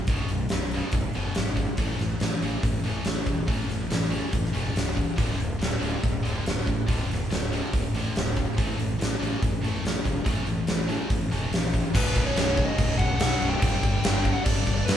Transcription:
0.07 fingered electric bass B0, distorted electric guitar B1 F#2 B2, kick, open hi-hat
0.29 fingered electric bass B0, distorted electric guitar B1 F#2, open hi-hat
0.49 fingered electric bass B0, distorted electric guitar B1 F#2, snare, open hi-hat
0.71 distorted electric guitar B1 F#2 B2, open hi-hat
0.92 fingered electric bass B0, distorted electric guitar B1 F#2, kick, open hi-hat
1.14 fingered electric bass F#1, distorted electric guitar B1 F#2 B2, open hi-hat
1.35 fingered electric bass G#1, distorted electric guitar B1 F#2, snare, open hi-hat
1.56 distorted electric guitar B1 F#2, kick, open hi-hat
1.77 fingered electric bass A1, distorted electric guitar A2 E3 A3, kick, open hi-hat
1.99 fingered electric bass A1, distorted electric guitar A2 E3, snare, open hi-hat
2.20 fingered electric bass A1, distorted electric guitar A2 E3, snare, open hi-hat
2.42 fingered electric bass A1, distorted electric guitar A2 E3 A3, open hi-hat
2.63 fingered electric bass A1, distorted electric guitar A2 E3, kick, open hi-hat
2.84 fingered electric bass A1, distorted electric guitar A2 E3 A3, open hi-hat
3.05 fingered electric bass A1, distorted electric guitar A2 E3, snare, open hi-hat
3.26 fingered electric bass E1, distorted electric guitar A2 E3, kick, open hi-hat
3.47 fingered electric bass A1, distorted electric guitar A2 E3 A3, kick, open hi-hat
3.69 fingered electric bass A1, distorted electric guitar A2 E3, snare, open hi-hat
3.90 fingered electric bass A1, distorted electric guitar A2 E3, snare, open hi-hat
4.11 distorted electric guitar A2 E3 A3, open hi-hat
4.32 fingered electric bass A1, distorted electric guitar A2 E3, kick, open hi-hat
4.46 snare
4.53 fingered electric bass E1, distorted electric guitar A2 E3 A3, open hi-hat
4.75 fingered electric bass C#1, distorted electric guitar A2 E3, snare, open hi-hat
4.95 distorted electric guitar A2 E3, kick, open hi-hat
5.16 fingered electric bass D1, distorted electric guitar D2 A2 D3, kick, open hi-hat
5.39 fingered electric bass D1, distorted electric guitar D2 A2, open hi-hat
5.59 fingered electric bass D1, distorted electric guitar D2 A2, snare, open hi-hat
5.80 fingered electric bass D1, distorted electric guitar D2 A2 D3, open hi-hat
6.01 fingered electric bass D1, distorted electric guitar D2 A2, kick, open hi-hat
6.23 fingered electric bass D1, distorted electric guitar D2 A2 D3, open hi-hat
6.45 fingered electric bass D1, distorted electric guitar D2 A2, snare, open hi-hat
6.66 fingered electric bass A1, distorted electric guitar D2 A2, kick, open hi-hat
6.87 fingered electric bass D1, distorted electric guitar D2 A2 D3, kick, open hi-hat
7.09 fingered electric bass D1, distorted electric guitar D2 A2, snare, open hi-hat
7.30 fingered electric bass D1, distorted electric guitar D2 A2, snare, open hi-hat
7.52 distorted electric guitar D2 A2 D3, open hi-hat
7.73 fingered electric bass D1, distorted electric guitar D2 A2, kick, open hi-hat
7.94 fingered electric bass A1, distorted electric guitar D2 A2 D3, open hi-hat
8.16 fingered electric bass D1, distorted electric guitar D2 A2, snare, open hi-hat
8.36 distorted electric guitar D2 A2, kick, open hi-hat
8.57 fingered electric bass A1, distorted electric guitar A2 E3 A3, kick, open hi-hat
8.78 fingered electric bass A1, distorted electric guitar A2 E3, open hi-hat
8.99 fingered electric bass A1, distorted electric guitar A2 E3, snare, open hi-hat
9.20 fingered electric bass A1, distorted electric guitar A2 E3 A3, open hi-hat
9.41 fingered electric bass A1, distorted electric guitar A2 E3, kick, open hi-hat
9.63 fingered electric bass A1, distorted electric guitar A2 E3 A3, open hi-hat
9.83 fingered electric bass A1, distorted electric guitar A2 E3, snare, open hi-hat
10.04 fingered electric bass E1, distorted electric guitar A2 E3, kick, open hi-hat
10.25 fingered electric bass A1, distorted electric guitar A2 E3 A3, kick, open hi-hat
10.46 fingered electric bass A1, distorted electric guitar A2 E3, open hi-hat
10.67 fingered electric bass A1, distorted electric guitar A2 E3, snare, open hi-hat
10.88 distorted electric guitar A2 E3 A3, open hi-hat
11.09 fingered electric bass A1, distorted electric guitar A2 E3, kick, open hi-hat
11.31 fingered electric bass E1, distorted electric guitar A2 E3 A3, open hi-hat
11.52 fingered electric bass A#1, distorted electric guitar A2 E3, snare, open hi-hat
11.73 distorted electric guitar A2 E3, kick, open hi-hat
11.94 fingered electric bass B0, distorted electric guitar B1 F#2 B2, lead electric guitar B4, kick, crash
12.07 snare
12.16 fingered electric bass B0, kick, crash
12.25 lead electric guitar C#5
12.36 fingered electric bass B0, snare, crash
12.57 kick, crash
12.66 lead electric guitar D#5
12.78 fingered electric bass B0, kick, crash
12.98 fingered electric bass B0, lead electric guitar F#5, kick, crash
13.17 fingered electric bass B1, lead electric guitar F#5, snare, crash
13.41 fingered electric bass B0, distorted electric guitar B1 F#2 B2, crash
13.50 lead electric guitar G5
13.62 fingered electric bass G1, distorted electric guitar G2 D3 G3, kick, crash
13.83 fingered electric bass G1, kick, crash
13.93 lead electric guitar G5
14.04 fingered electric bass G1, snare, crash
14.25 kick, crash
14.33 lead electric guitar F#5
14.44 fingered electric bass G1, lead electric guitar D5, kick, crash
14.67 fingered electric bass G1, kick, crash
14.74 lead electric guitar D5
14.85 fingered electric bass G2, lead electric guitar B4, crash
14.89 snare

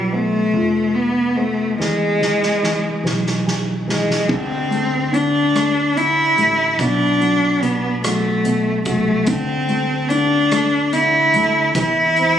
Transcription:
Already playing: upright bass B1, cello G3, felt piano B3 F4
0.13 cello A3, felt piano B3
0.54 upright bass F1, felt piano F4
0.95 cello B3
1.36 cello A3, felt piano B3
1.78 upright bass E2, felt piano E3, cello G#3, snare
2.21 felt piano E3, snare
2.43 snare
2.63 felt piano E3, snare
3.04 upright bass B1, felt piano E3, snare
3.26 snare
3.46 felt piano G#5, snare
3.88 felt piano E3, cello G#3, snare
4.10 snare
4.29 upright bass D2, felt piano D3, cello C4, kick, crash
4.71 felt piano A3, closed hi-hat
5.12 felt piano D3, cello D4, closed hi-hat
5.55 felt piano A3, cross-stick, closed hi-hat
5.96 felt piano D3, cello E4, closed hi-hat
6.37 upright bass A1, felt piano A3, closed hi-hat
6.79 upright bass B1, felt piano B2, cello D4, kick, closed hi-hat
7.21 felt piano F#3, closed hi-hat
7.62 felt piano B2, cello B3, closed hi-hat
8.03 felt piano F#3, cello A3, cross-stick, closed hi-hat
8.45 felt piano B2, closed hi-hat
8.85 upright bass C2, felt piano F#3, cello A3, kick, closed hi-hat
9.26 upright bass D2, felt piano D3, cello C4, kick, closed hi-hat
9.68 felt piano A3, closed hi-hat
10.09 felt piano D3, cello D4, closed hi-hat
10.51 felt piano A3, cross-stick, closed hi-hat
10.93 felt piano D3, cello E4, closed hi-hat
11.34 upright bass D2, felt piano A3, closed hi-hat
11.75 upright bass E2, felt piano E3, cello E4, kick, closed hi-hat
12.16 felt piano C4, closed hi-hat

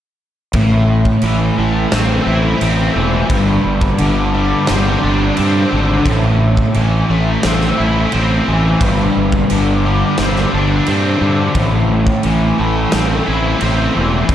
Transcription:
0.53 fingered electric bass A1, overdriven electric guitar A2, kick, crash
1.05 kick
1.22 fingered electric bass A1, overdriven electric guitar E3, crash
1.58 fingered electric bass A1, overdriven electric guitar A3
1.92 fingered electric bass A1, overdriven electric guitar C4, snare, crash
2.27 fingered electric bass A1, overdriven electric guitar E4
2.61 fingered electric bass A1, overdriven electric guitar C4, crash
2.96 fingered electric bass E1, overdriven electric guitar E3
3.30 fingered electric bass G1, overdriven electric guitar G2, kick, crash
3.65 fingered electric bass G1
3.81 kick
3.98 fingered electric bass G1, overdriven electric guitar D3, crash
4.34 overdriven electric guitar G3
4.67 fingered electric bass G1, overdriven electric guitar C4, snare, crash
5.03 fingered electric bass G1, overdriven electric guitar D4
5.37 fingered electric bass G2, overdriven electric guitar C4, crash
5.71 fingered electric bass G#1, overdriven electric guitar D3
6.05 fingered electric bass A1, overdriven electric guitar A2, kick, crash
6.57 kick
6.74 fingered electric bass A1, overdriven electric guitar E3, crash
7.09 fingered electric bass A1, overdriven electric guitar A3
7.43 fingered electric bass A1, overdriven electric guitar C4, snare, crash
7.61 snare
7.77 fingered electric bass A1, overdriven electric guitar E4
8.12 fingered electric bass A1, overdriven electric guitar C4, crash
8.48 fingered electric bass A1, overdriven electric guitar E3
8.81 fingered electric bass G1, overdriven electric guitar G2, kick, crash
9.16 fingered electric bass G1
9.32 kick
9.50 fingered electric bass G1, overdriven electric guitar D3, crash
9.85 overdriven electric guitar G3
10.18 fingered electric bass G1, overdriven electric guitar C4, snare, crash
10.36 snare
10.53 fingered electric bass G1, overdriven electric guitar D4
10.86 fingered electric bass G2, overdriven electric guitar C4, crash
11.21 fingered electric bass G2, overdriven electric guitar D3
11.55 fingered electric bass A1, overdriven electric guitar A2, kick, crash
12.07 kick
12.23 fingered electric bass A1, overdriven electric guitar E3, crash
12.59 fingered electric bass A1, overdriven electric guitar A3
12.92 fingered electric bass A1, overdriven electric guitar C4, snare, crash
13.26 fingered electric bass A1, overdriven electric guitar E4
13.60 fingered electric bass A1, overdriven electric guitar C4, crash
13.95 fingered electric bass E1, overdriven electric guitar E3
14.29 fingered electric bass G1, overdriven electric guitar G2, kick, crash

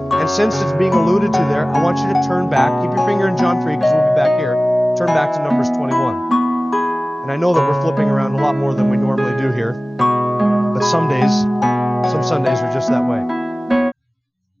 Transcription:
Already playing: harp E2 C#3 C#4
0.11 harp F#2, music box C#6
0.52 harp C#3
0.92 harp A3, music box B5
1.33 harp C#3, music box F#5
1.74 harp C#4, music box G#5
2.15 music box F#5
2.56 harp B2, music box A5
2.97 harp F#3, music box G#5
3.39 harp B3, music box F#5
3.81 harp F#3, music box D#5
4.25 harp D#4, music box D#5
5.07 harp E3, music box G#5
5.50 harp B3
5.91 harp E4, music box B5
6.31 harp B3, music box C#6
6.73 harp G#4, music box B5
7.54 harp C#3, music box B5
7.97 harp G#3
8.38 harp E4
8.78 harp G#3
9.18 harp G#4
9.99 harp B2, music box C#6
10.39 harp G#3
10.80 harp G#4, music box B5
11.21 harp G#3, music box F#5
11.62 harp B2, music box G#5
12.03 harp F#3, music box F#5
12.46 harp E3, music box E5
12.87 harp B3
13.29 harp E4
13.70 harp B3 C#5

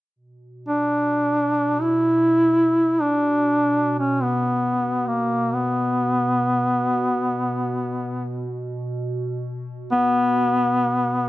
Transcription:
0.16 ambient pad B2
0.68 duduk D4
1.81 duduk E4
3.01 duduk D4
3.99 duduk C#4
4.23 duduk B3
5.07 duduk A#3
5.54 duduk B3
9.92 duduk B3

